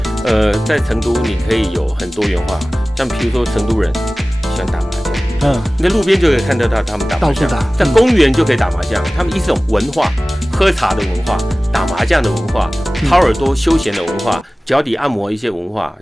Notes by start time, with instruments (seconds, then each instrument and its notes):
0.05 fm bass A1, synth stab A3 E4 G4 A4 E5, open hi-hat, tambourine, high conga
0.17 closed hi-hat, tambourine, shaker
0.28 kick, clap, closed hi-hat, shaker
0.42 closed hi-hat, shaker
0.53 fm bass A2, synth stab E4 G4 A4 C5, open hi-hat, tambourine
0.66 closed hi-hat, tambourine, high conga, shaker
0.77 fm bass D2, synth stab D3 D4 F#4 A4 D5, kick, closed hi-hat, tambourine, shaker
0.91 closed hi-hat, shaker
1.02 open hi-hat, tambourine
1.15 fm bass D2, synth stab D3 D4 F#4 A4 C5, closed hi-hat, tambourine, shaker
1.26 kick, clap, closed hi-hat, shaker
1.39 closed hi-hat, high conga, shaker
1.51 fm bass D2, synth stab D3 D4 F#4 A4 C5, kick, open hi-hat, tambourine
1.64 closed hi-hat, tambourine, shaker
1.75 kick, closed hi-hat, shaker
1.88 shaker
2.00 open hi-hat, tambourine, high conga
2.12 closed hi-hat, tambourine, shaker
2.24 kick, clap, closed hi-hat, shaker
2.37 fm bass D2, synth stab D3 D4 F#4 A4 E5, closed hi-hat, shaker
2.48 open hi-hat, tambourine
2.61 closed hi-hat, tambourine, high conga, shaker
2.72 fm bass A1, synth stab A3 E4 G4 A4 C5, kick, closed hi-hat, tambourine, shaker
2.86 closed hi-hat, shaker
2.97 open hi-hat, tambourine
3.10 fm bass A1, synth stab A3 E4 G4 A4 D5, closed hi-hat, tambourine, shaker
3.21 kick, clap, closed hi-hat, tambourine, shaker
3.34 closed hi-hat, high conga, shaker
3.46 fm bass A1, synth stab A3 E4 G4 A4 D5, open hi-hat, tambourine
3.59 closed hi-hat, tambourine, shaker
3.70 kick, closed hi-hat, tambourine, shaker
3.83 shaker
3.95 fm bass A1, synth stab A3 E4 G4 A4 E5, open hi-hat, tambourine, high conga
4.07 closed hi-hat, tambourine, shaker
4.18 kick, clap, closed hi-hat, shaker
4.32 closed hi-hat, shaker
4.43 fm bass A1, synth stab G3 E4 G4 A4 C5, open hi-hat, tambourine
4.56 closed hi-hat, tambourine, high conga, shaker
4.68 fm bass G1, synth stab G3 E4 F4 A4 D5, kick, closed hi-hat, tambourine, shaker
4.81 closed hi-hat, shaker
4.92 open hi-hat, tambourine
5.05 fm bass G1, synth stab G3 E4 F4 A4 B4, closed hi-hat, tambourine, shaker
5.16 kick, clap, closed hi-hat, tambourine, shaker
5.29 closed hi-hat, high conga, shaker
5.41 fm bass G1, synth stab G3 E4 F4 A4 B4, kick, open hi-hat, tambourine
5.54 closed hi-hat, tambourine, shaker
5.65 kick, closed hi-hat, tambourine, shaker
5.78 closed hi-hat, shaker
5.90 fm bass G1, synth stab G3 E4 F4 A4 D5, open hi-hat, tambourine, high conga
6.03 closed hi-hat, tambourine, shaker
6.14 kick, clap, closed hi-hat, tambourine, shaker
6.27 fm bass G2, synth stab G3 E4 F4 A4 B4, closed hi-hat, shaker
6.39 open hi-hat, tambourine
6.51 closed hi-hat, tambourine, high conga, shaker
6.63 fm bass A1, synth stab A3 E4 G4 A4 C5, kick, closed hi-hat, tambourine, shaker
6.76 closed hi-hat, shaker
6.87 open hi-hat, tambourine
7.00 fm bass A1, synth stab A3 E4 G4 A4 D5, closed hi-hat, tambourine, shaker
7.11 kick, clap, closed hi-hat, tambourine, shaker
7.25 closed hi-hat, high conga, shaker
7.36 fm bass A1, synth stab A3 E4 G4 A4 D5, open hi-hat, tambourine
7.49 closed hi-hat, tambourine, shaker
7.61 kick, closed hi-hat, tambourine, shaker
7.74 shaker
7.85 fm bass A1, synth stab A3 E4 G4 A4 E5, open hi-hat, tambourine, high conga
7.98 closed hi-hat, tambourine, shaker
8.09 kick, clap, closed hi-hat, tambourine, shaker
8.22 closed hi-hat, shaker
8.34 fm bass A2, synth stab E4 G4 A4 C5, open hi-hat, tambourine
8.46 closed hi-hat, tambourine, high conga, shaker
8.58 fm bass D2, synth stab D3 D4 F#4 A4 D5, kick, closed hi-hat, tambourine, shaker
8.71 closed hi-hat, shaker
8.83 open hi-hat, tambourine
8.95 fm bass D2, synth stab D3 D4 F#4 A4 C5, closed hi-hat, tambourine, shaker
9.07 kick, clap, closed hi-hat, shaker
9.20 closed hi-hat, high conga, shaker
9.31 fm bass D2, synth stab D3 D4 F#4 A4 C5, kick, open hi-hat, tambourine
9.44 closed hi-hat, tambourine, shaker
9.55 kick, closed hi-hat, tambourine, shaker
9.69 shaker
9.80 open hi-hat, tambourine, high conga
9.93 closed hi-hat, tambourine, shaker
10.04 kick, clap, closed hi-hat, shaker
10.17 fm bass D2, synth stab D3 D4 F#4 A4 E5, closed hi-hat, shaker
10.29 open hi-hat, tambourine
10.41 closed hi-hat, tambourine, high conga, shaker
10.53 fm bass A1, synth stab A3 E4 G4 A4 C5, kick, closed hi-hat, tambourine, shaker
10.66 closed hi-hat, shaker
10.78 open hi-hat, tambourine
10.90 fm bass A1, synth stab A3 E4 G4 A4 D5, closed hi-hat, tambourine, shaker
11.02 kick, clap, closed hi-hat, tambourine, shaker
11.15 closed hi-hat, high conga, shaker
11.26 fm bass A1, synth stab A3 E4 G4 A4 D5, open hi-hat, tambourine
11.39 closed hi-hat, tambourine, shaker
11.51 kick, closed hi-hat, tambourine, shaker
11.64 shaker
11.75 fm bass A1, synth stab A3 E4 G4 A4 E5, open hi-hat, tambourine, high conga
11.88 closed hi-hat, tambourine, shaker
11.99 kick, clap, closed hi-hat, tambourine, shaker
12.12 closed hi-hat, shaker
12.24 fm bass A2, synth stab G3 E4 G4 A4 C5, open hi-hat, tambourine
12.37 closed hi-hat, tambourine, high conga, shaker
12.48 fm bass G1, synth stab G3 E4 F4 A4 D5, kick, closed hi-hat, tambourine, shaker
12.61 closed hi-hat, shaker
12.73 open hi-hat, tambourine
12.85 fm bass G1, synth stab G3 E4 F4 A4 B4, closed hi-hat, tambourine, shaker
12.97 kick, clap, closed hi-hat, tambourine, shaker
13.09 closed hi-hat, high conga, shaker
13.21 fm bass G1, synth stab G3 E4 F4 A4 B4, kick, open hi-hat, tambourine
13.34 closed hi-hat, tambourine, shaker
13.45 kick, closed hi-hat, tambourine, shaker
13.59 closed hi-hat, shaker
13.69 fm bass G1, synth stab G3 E4 F4 A4 D5, open hi-hat, tambourine, high conga
13.83 closed hi-hat, tambourine, shaker
13.94 clap, closed hi-hat, tambourine, shaker
14.08 synth stab G3 E4 F4 A4 B4, closed hi-hat, shaker
14.19 open hi-hat, tambourine
14.32 closed hi-hat, tambourine, high conga, shaker